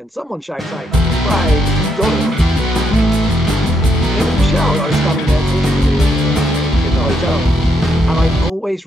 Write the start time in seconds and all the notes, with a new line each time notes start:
0.59 snare
0.91 E1 E2 B2 B4 E5 G5, kick, ride, shaker
0.96 E3
1.03 shaker
1.10 B1 B2 F#3 B3, ride, shaker
1.29 E1 E2 B2 E3 B4 E5 G5, snare, ride, shaker
1.46 G1 G2 D3 G3 G4 D5 G5, kick, ride, shaker
1.66 ride, shaker
1.82 G4 B4 E5, muted distorted electric guitar stroke, ride, shaker
2.01 D2 D3 A3 D4, snare, ride, shaker
2.20 muted distorted electric guitar stroke, muted fingered electric bass stroke, ride, shaker
2.30 shaker
2.38 E2 E3 B3 E4 G4, kick, ride, shaker
2.42 B4 G5
2.48 shaker
2.56 B1 B2 F#3 B3 F#4 B4, ride, shaker
2.61 F#5
2.75 snare, ride, shaker
2.92 A1 A2 E3 A3 E4 A4, kick, ride, shaker
2.96 E5
3.12 ride, shaker
3.28 E1 E2 B2 E3 E4 G4 B4, ride, shaker
3.46 G1 G2 D3 G3, snare, ride, shaker
3.64 E1 E2 B2, ride, shaker
3.80 E1 E2 B2 E3 E4 G4 A4, kick, ride
3.85 shaker
4.01 B1 B2 F#3 B3, ride, shaker
4.18 E1 E2 B2 E3 E4 G4 B4, snare, ride, shaker
4.31 shaker
4.36 G1 G2 D3 G3 D4 G4 D5, kick, ride, shaker
4.56 ride, shaker
4.67 shaker
4.74 E4 G4 B4, muted distorted electric guitar stroke, ride, shaker
4.90 D2 D3 A3 D4, snare, ride, shaker
5.09 muted distorted electric guitar stroke, muted fingered electric bass stroke, ride, shaker
5.20 shaker
5.27 F#1 F#2 C#3 F#3 C#4 F#4 C#5, kick, ride, shaker
5.38 shaker
5.46 ride, shaker
5.62 C#4 F#4 C5, snare, ride, shaker
5.82 B5, kick, ride, shaker
5.99 D2 D3 A3 D4 A4 D5 A5, kick, ride, shaker
6.10 shaker
6.17 F#5, ride, shaker
6.33 D2 D3 A3 D4 A4 C5 E5, snare, ride, shaker
6.54 D5, ride, shaker
6.63 shaker
6.71 E1 E2 B2 E4 G4 B4, kick, open hi-hat
6.76 E3
6.91 E1 E3, kick, open hi-hat
6.96 B2
7.05 E1 E2 E4 G4 B4, open hi-hat
7.10 B2 E3, snare
7.26 E1 B2 E3, open hi-hat
7.31 E2
7.43 E1 E2 B2 E4 G4 B4, kick, open hi-hat
7.49 E3
7.62 E1 B2 E3, kick, open hi-hat
7.66 E2
7.77 E4 G4 A4
7.81 E1 E2 B2, snare, open hi-hat
7.85 E3
7.98 E3, kick, open hi-hat
8.03 B2
8.15 E1 E2 B2 E4 G4 D5, kick, open hi-hat
8.20 E3
8.33 E1 E3, kick, open hi-hat
8.39 B2